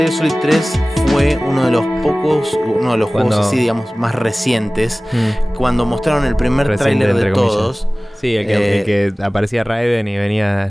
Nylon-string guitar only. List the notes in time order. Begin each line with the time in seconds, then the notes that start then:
Already playing: E4
0.30 F#4
0.97 E4
1.41 F#4
1.64 E4
2.08 F#4
2.31 G#4
2.53 A4
2.76 A4
2.98 G#4